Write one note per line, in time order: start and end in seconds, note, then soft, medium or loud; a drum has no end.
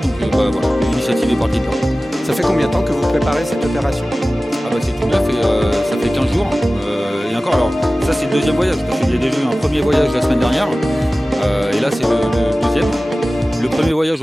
0.00 0.19 F1 medium
0.00 2.38 D#3 medium
0.00 0.30 F3 medium
0.00 0.30 A3 medium
0.00 0.34 A3 medium
0.00 0.33 C4 medium
0.00 2.38 C4 medium
0.00 0.33 D#4 medium
0.00 0.30 F4 medium
0.00 0.35 F4 medium
0.00 0.34 C5 loud
0.00 muted clean electric guitar stroke soft
0.00 kick loud
0.00 open hi-hat medium
0.00 tambourine medium
0.22 0.31 C#2 medium
0.22 0.28 G3 medium
0.22 closed hi-hat medium
0.32 0.48 C2 loud
0.32 2.40 G3 medium
0.32 2.40 A#3 medium
0.32 0.59 A#3 medium
0.32 0.43 C4 medium
0.32 0.59 C4 medium
0.32 0.59 D#4 medium
0.32 2.40 G4 medium
0.32 0.60 G4 medium
0.32 0.60 C5 loud
0.32 kick loud
0.32 closed hi-hat medium
0.32 tambourine medium
0.53 closed hi-hat medium
0.63 1.66 A#3 medium
0.63 1.67 C4 medium
0.63 1.67 D#4 medium
0.63 1.67 G4 medium
0.63 0.72 A#4 medium
0.63 muted clean electric guitar stroke soft
0.63 kick loud
0.63 closed hi-hat medium
0.63 tambourine medium
0.70 1.70 C5 loud
0.82 0.91 A#1 medium
0.82 0.88 G3 medium
0.82 kick medium
0.82 snare medium
0.82 closed hi-hat medium
0.93 muted clean electric guitar stroke soft
0.93 snare loud
0.93 closed hi-hat medium
0.93 tambourine medium
1.12 1.18 A#3 medium
1.12 closed hi-hat medium
1.23 1.47 C2 loud
1.23 1.33 A#3 medium
1.23 open hi-hat medium
1.42 kick loud
1.42 closed hi-hat medium
1.53 1.68 C2 loud
1.53 muted clean electric guitar stroke soft
1.53 kick loud
1.53 closed hi-hat medium
1.53 tambourine medium
1.72 1.78 C4 medium
1.72 snare medium
1.72 closed hi-hat medium
1.83 1.98 C3 loud
1.83 1.94 C4 medium
1.83 kick loud
1.83 closed hi-hat medium
1.83 tambourine medium
2.02 closed hi-hat medium
2.12 snare loud
2.12 closed hi-hat medium
2.12 tambourine medium
2.32 2.38 A#3 medium
2.32 closed hi-hat medium
2.42 2.58 A#1 medium
2.42 7.49 D3 medium
2.42 9.88 F3 medium
2.42 5.10 A#3 medium
2.42 2.96 A#3 loud
2.42 2.96 D4 medium
2.42 9.89 F4 medium
2.42 2.96 F4 medium
2.42 5.10 A4 medium
2.42 2.96 A4 medium
2.42 2.97 D5 loud
2.42 muted clean electric guitar stroke soft
2.42 open hi-hat medium
2.42 tambourine medium
2.62 2.71 B1 loud
2.62 2.68 A3 medium
2.62 closed hi-hat medium
2.73 2.88 A#1 loud
2.73 2.83 A#3 medium
2.73 kick loud
2.73 closed hi-hat medium
2.73 tambourine medium
2.92 closed hi-hat medium
3.03 4.06 A#3 medium
3.03 4.07 D4 medium
3.03 4.07 F4 medium
3.03 4.07 A4 medium
3.03 4.07 C5 loud
3.03 muted clean electric guitar stroke soft
3.03 kick loud
3.03 closed hi-hat medium
3.03 tambourine medium
3.22 3.31 A1 medium
3.22 3.28 A3 medium
3.22 kick medium
3.22 snare medium
3.22 closed hi-hat medium
3.32 muted clean electric guitar stroke soft
3.32 snare loud
3.32 closed hi-hat medium
3.32 tambourine medium
3.52 3.58 A#3 medium
3.52 closed hi-hat medium
3.62 3.87 A#1 medium
3.62 3.73 A#3 medium
3.62 open hi-hat medium
3.82 kick loud
3.82 closed hi-hat medium
3.92 4.09 A#1 loud
3.92 muted clean electric guitar stroke soft
3.92 closed hi-hat medium
3.92 tambourine medium
4.12 4.18 C4 medium
4.12 snare medium
4.12 closed hi-hat medium
4.22 4.38 A#2 medium
4.22 4.33 C4 medium
4.22 kick loud
4.22 closed hi-hat medium
4.22 tambourine medium
4.42 closed hi-hat soft
4.52 snare loud
4.52 closed hi-hat medium
4.52 tambourine medium
4.72 4.78 A#3 medium
4.72 closed hi-hat medium
4.82 4.99 C2 medium
4.82 muted clean electric guitar stroke medium
4.82 kick medium
4.82 open hi-hat medium
4.82 tambourine medium
5.02 5.11 G#1 loud
5.02 5.08 A3 medium
5.02 closed hi-hat medium
5.12 5.28 G1 loud
5.12 5.23 G3 medium
5.12 7.50 G3 medium
5.12 5.39 A#3 medium
5.12 7.50 A#3 medium
5.12 5.39 D4 medium
5.12 5.39 F4 medium
5.12 5.40 G4 medium
5.12 5.40 D5 medium
5.12 kick loud
5.12 closed hi-hat medium
5.12 tambourine medium
5.32 closed hi-hat medium
5.42 6.46 A#3 medium
5.42 6.47 D4 medium
5.42 6.47 F4 medium
5.42 6.47 G4 medium
5.42 6.47 D5 loud
5.42 muted clean electric guitar stroke soft
5.42 kick loud
5.42 closed hi-hat medium
5.42 tambourine medium
5.62 5.71 F1 medium
5.62 5.68 G3 medium
5.62 kick medium
5.62 closed hi-hat medium
5.72 muted clean electric guitar stroke soft
5.72 snare loud
5.72 closed hi-hat medium
5.72 tambourine medium
5.92 5.98 A#3 medium
5.92 closed hi-hat medium
6.02 6.27 G1 loud
6.02 6.13 A#3 medium
6.02 open hi-hat medium
6.22 kick loud
6.22 closed hi-hat medium
6.32 6.48 G1 loud
6.32 muted clean electric guitar stroke soft
6.32 kick loud
6.32 closed hi-hat medium
6.32 tambourine medium
6.52 6.58 D4 medium
6.52 snare medium
6.52 closed hi-hat medium
6.62 6.78 G2 loud
6.62 6.73 A#3 medium
6.62 kick loud
6.62 closed hi-hat medium
6.62 tambourine medium
6.82 closed hi-hat medium
7.52 7.68 F1 loud
7.52 11.98 D#3 medium
7.52 9.90 A3 medium
7.52 7.79 C4 medium
7.52 9.90 C4 medium
7.52 7.79 D#4 medium
7.52 7.63 F4 medium
7.52 7.79 F4 medium
7.52 7.79 A4 medium
7.52 7.79 D#5 loud
7.52 kick loud
7.52 closed hi-hat medium
7.52 tambourine medium
7.72 closed hi-hat medium
7.82 8.86 C4 medium
7.82 8.86 D#4 medium
7.82 8.87 F4 medium
7.82 8.87 A4 medium
7.82 8.87 D#5 loud
7.82 muted clean electric guitar stroke soft
7.82 kick loud
7.82 closed hi-hat medium
7.82 tambourine medium
8.02 8.11 G1 medium
8.02 8.08 G3 medium
8.02 kick medium
8.02 snare medium
8.02 closed hi-hat medium
8.12 muted clean electric guitar stroke soft
8.12 snare loud
8.12 closed hi-hat medium
8.12 tambourine medium
8.32 8.38 A3 medium
8.32 closed hi-hat medium
8.42 8.67 A1 loud
8.42 8.53 A3 medium
8.42 open hi-hat medium
8.62 kick loud
8.62 closed hi-hat medium
8.72 8.88 A1 medium
8.72 muted clean electric guitar stroke soft
8.72 closed hi-hat medium
8.72 tambourine medium
8.92 8.98 C4 medium
8.92 snare medium
8.92 closed hi-hat medium
9.03 9.18 F2 loud
9.03 9.13 C4 medium
9.03 kick loud
9.03 closed hi-hat medium
9.03 tambourine medium
9.22 closed hi-hat medium
9.32 snare loud
9.32 closed hi-hat medium
9.32 tambourine medium
9.52 9.58 A3 medium
9.52 closed hi-hat medium
9.62 9.79 F1 medium
9.62 muted clean electric guitar stroke soft
9.62 kick medium
9.62 open hi-hat medium
9.62 tambourine medium
9.82 9.91 C#2 medium
9.82 9.88 G3 medium
9.82 closed hi-hat soft
9.93 10.08 C2 loud
9.93 12.01 G3 medium
9.93 12.00 A#3 medium
9.93 10.19 C4 medium
9.93 10.04 C4 medium
9.93 12.01 C4 medium
9.93 10.19 D#4 medium
9.93 12.01 G4 medium
9.93 10.19 G4 medium
9.93 10.20 A#4 medium
9.93 10.20 D#5 loud
9.93 kick loud
9.93 closed hi-hat medium
9.93 tambourine medium
10.12 closed hi-hat medium
10.23 11.27 C4 medium
10.23 11.27 D#4 medium
10.23 11.27 G4 medium
10.23 11.27 A#4 medium
10.23 11.27 D#5 medium
10.23 muted clean electric guitar stroke soft
10.23 kick loud
10.23 closed hi-hat medium
10.23 tambourine medium
10.42 10.51 A#1 medium
10.42 10.48 G3 medium
10.42 kick medium
10.42 snare medium
10.42 closed hi-hat medium
10.53 muted clean electric guitar stroke soft
10.53 snare loud
10.53 closed hi-hat medium
10.53 tambourine medium
10.72 10.78 A#3 medium
10.72 closed hi-hat medium
10.83 11.07 C2 medium
10.83 10.94 A#3 medium
10.83 open hi-hat medium
11.02 kick loud
11.02 closed hi-hat medium
11.12 11.28 C2 medium
11.12 muted clean electric guitar stroke soft
11.12 kick loud
11.12 closed hi-hat medium
11.12 tambourine medium
11.32 11.38 C4 medium
11.32 snare medium
11.32 closed hi-hat medium
11.42 11.58 C3 loud
11.42 11.53 C4 medium
11.42 kick loud
11.42 closed hi-hat medium
11.42 tambourine medium
11.62 closed hi-hat medium
11.72 snare loud
11.72 closed hi-hat medium
11.72 tambourine medium
11.92 11.98 A#3 medium
11.92 closed hi-hat medium
12.02 12.19 A#1 loud
12.02 13.93 D3 medium
12.02 13.93 F3 medium
12.02 13.93 A#3 medium
12.02 12.56 A#3 medium
12.02 12.56 D4 medium
12.02 13.93 F4 medium
12.02 12.56 F4 medium
12.02 13.93 A4 medium
12.02 12.56 A4 medium
12.02 12.12 C#5 medium
12.02 muted clean electric guitar stroke soft
12.02 open hi-hat medium
12.02 tambourine medium
12.10 12.60 D5 loud
12.22 12.31 B1 loud
12.22 12.28 A3 medium
12.22 closed hi-hat medium
12.33 12.48 A#1 loud
12.33 12.44 A#3 medium
12.33 kick loud
12.33 closed hi-hat medium
12.33 tambourine medium
12.52 closed hi-hat medium
12.63 13.66 A#3 medium
12.63 13.67 D4 medium
12.63 13.67 F4 medium
12.63 13.67 A4 medium
12.63 13.67 D5 loud
12.63 muted clean electric guitar stroke soft
12.63 kick medium
12.63 closed hi-hat medium
12.63 tambourine medium
12.82 12.91 A1 medium
12.82 12.88 A3 medium
12.82 kick medium
12.82 snare medium
12.82 closed hi-hat medium
12.93 muted clean electric guitar stroke soft
12.93 snare loud
12.93 closed hi-hat medium
12.93 tambourine medium
13.12 13.18 A#3 medium
13.12 closed hi-hat medium
13.23 13.47 A#1 medium
13.23 13.33 A#3 medium
13.23 open hi-hat medium
13.42 kick loud
13.42 closed hi-hat medium
13.53 13.68 A#1 loud
13.53 muted clean electric guitar stroke soft
13.53 closed hi-hat medium
13.53 tambourine medium
13.72 13.78 C4 medium
13.72 snare medium
13.72 closed hi-hat medium
13.83 13.93 A#2 medium
13.83 13.93 C4 medium
13.83 kick loud
13.83 closed hi-hat medium
13.83 tambourine medium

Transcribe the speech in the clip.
Donc, bah voilà, l'initiative est partie de là. Ça fait combien de temps que vous préparez cette opération? Ah bah c'est tout neuf et euh, ça fait 15 jours. Euh, et encore, alors ça c'est le deuxième voyage parce qu'il y a déjà eu un premier voyage la semaine dernière Euh, et là c'est le, deuxième. Le premier voyage